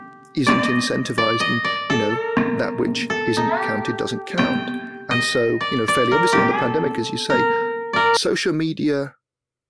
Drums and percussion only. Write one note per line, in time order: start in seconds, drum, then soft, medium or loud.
0.49 taiko rim medium
0.49 taiko high medium
2.37 taiko rim medium
2.37 taiko high medium
2.86 taiko high soft
3.37 taiko high soft
4.39 taiko rim medium
4.39 taiko high medium
6.37 taiko rim soft
6.37 taiko high medium
6.86 taiko high soft
7.33 taiko high soft